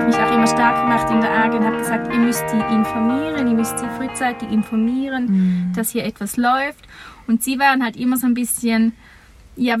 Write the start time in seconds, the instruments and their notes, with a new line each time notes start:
Already playing: clean electric guitar D#3 A#3 D#4
0.13 picked electric bass D#2, clean electric guitar G4
0.38 picked electric bass D#2, clean electric guitar D#4
0.63 picked electric bass C#2, clean electric guitar G4
0.87 picked electric bass C#2, clean electric guitar D#4
1.12 picked electric bass D#2, clean electric guitar D#3
1.37 picked electric bass D#2, clean electric guitar A#3
1.61 picked electric bass D#2, clean electric guitar C#4
1.74 clean electric guitar D#4
1.85 picked electric bass F2, clean electric guitar A#3
2.10 picked electric bass D#2, clean electric guitar F4
2.23 clean electric guitar G4
2.35 picked electric bass D#2, clean electric guitar D#4
2.60 picked electric bass C#2, clean electric guitar G4
2.85 picked electric bass G1, clean electric guitar D#4
3.10 picked electric bass G#1, clean electric guitar D#3
3.34 picked electric bass G#1, clean electric guitar A#3
3.59 picked electric bass G#1, clean electric guitar C4
3.84 picked electric bass A#1, clean electric guitar A#3
4.08 picked electric bass G#1, clean electric guitar G#4
4.33 picked electric bass G#1, clean electric guitar C4
4.58 picked electric bass G1, clean electric guitar G#4
4.82 picked electric bass G1, clean electric guitar C4
5.07 picked electric bass G#1, clean electric guitar D#3
5.32 picked electric bass G#1, clean electric guitar A#3
5.56 picked electric bass G#1, clean electric guitar C4
5.81 picked electric bass A#1, clean electric guitar A#3
6.06 picked electric bass G#1, clean electric guitar G#4
6.31 picked electric bass G#1, clean electric guitar C4
6.56 picked electric bass G1, clean electric guitar G#4
6.81 picked electric bass G1, clean electric guitar C4